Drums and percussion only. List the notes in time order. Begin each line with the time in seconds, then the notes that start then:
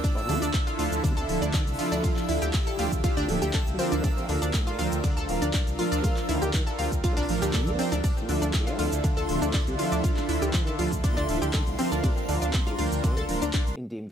0.04 kick, closed hi-hat, ride, shaker
0.18 shaker
0.29 open hi-hat
0.42 closed hi-hat, shaker
0.54 kick, clap, closed hi-hat, ride, shaker
0.67 closed hi-hat, shaker
0.79 open hi-hat
0.92 closed hi-hat, shaker
1.04 kick, closed hi-hat, ride, shaker
1.18 shaker
1.29 open hi-hat
1.42 closed hi-hat, shaker
1.54 kick, clap, closed hi-hat, ride, shaker
1.67 closed hi-hat, shaker
1.79 open hi-hat
1.92 closed hi-hat, shaker
2.04 kick, closed hi-hat, ride, shaker
2.17 clap, shaker
2.29 open hi-hat
2.42 closed hi-hat, shaker
2.53 kick, clap, closed hi-hat, ride, shaker
2.67 closed hi-hat, shaker
2.79 open hi-hat
2.92 kick, closed hi-hat, shaker
3.04 kick, closed hi-hat, ride, shaker
3.18 shaker
3.29 open hi-hat
3.42 closed hi-hat, shaker
3.54 kick, clap, closed hi-hat, ride, shaker
3.67 closed hi-hat, shaker
3.79 open hi-hat
3.92 closed hi-hat, shaker
4.04 kick, closed hi-hat, ride, shaker
4.18 shaker
4.29 open hi-hat
4.42 closed hi-hat, shaker
4.54 kick, clap, closed hi-hat, ride, shaker
4.67 closed hi-hat, shaker
4.79 open hi-hat
4.92 closed hi-hat, shaker
5.04 kick, closed hi-hat, ride, shaker
5.18 shaker
5.29 open hi-hat
5.42 closed hi-hat, shaker
5.54 kick, clap, closed hi-hat, ride, shaker
5.67 closed hi-hat, shaker
5.79 open hi-hat
5.92 closed hi-hat, shaker
6.04 kick, closed hi-hat, ride, shaker
6.17 clap, closed hi-hat, shaker
6.29 open hi-hat
6.42 closed hi-hat, shaker
6.54 kick, clap, closed hi-hat, ride, shaker
6.67 closed hi-hat, shaker
6.79 open hi-hat
6.92 kick, closed hi-hat, shaker
7.04 kick, closed hi-hat, ride, shaker
7.17 closed hi-hat, shaker
7.29 open hi-hat
7.42 closed hi-hat, shaker
7.54 kick, clap, closed hi-hat, ride, shaker
7.67 closed hi-hat, shaker
7.79 open hi-hat
7.92 closed hi-hat, shaker
8.04 kick, closed hi-hat, ride, shaker
8.18 shaker
8.29 open hi-hat
8.42 closed hi-hat, shaker
8.54 kick, clap, closed hi-hat, ride, shaker
8.67 closed hi-hat, shaker
8.79 open hi-hat
8.92 closed hi-hat, shaker
9.04 kick, closed hi-hat, ride, shaker
9.18 shaker
9.29 open hi-hat
9.42 closed hi-hat, shaker
9.54 kick, clap, closed hi-hat, ride, shaker
9.67 closed hi-hat, shaker
9.79 open hi-hat
9.92 closed hi-hat, shaker
10.04 kick, closed hi-hat, ride, shaker
10.17 clap, shaker
10.29 open hi-hat
10.42 closed hi-hat, shaker
10.54 kick, clap, closed hi-hat, ride, shaker
10.67 closed hi-hat, shaker
10.79 open hi-hat
10.92 kick, closed hi-hat, shaker
11.04 kick, closed hi-hat, ride, shaker
11.18 shaker
11.29 open hi-hat
11.42 closed hi-hat, shaker
11.53 kick, clap, closed hi-hat, ride, shaker
11.67 closed hi-hat, shaker
11.79 open hi-hat
11.92 closed hi-hat, shaker
12.04 kick, closed hi-hat, ride, shaker
12.17 shaker
12.29 open hi-hat
12.42 closed hi-hat, shaker
12.53 kick, clap, closed hi-hat, ride, shaker
12.67 closed hi-hat, shaker
12.79 open hi-hat
12.92 closed hi-hat, shaker
13.04 kick, closed hi-hat, ride, shaker
13.18 shaker
13.29 open hi-hat
13.42 closed hi-hat, shaker
13.53 kick, clap, closed hi-hat, ride, shaker
13.67 closed hi-hat, shaker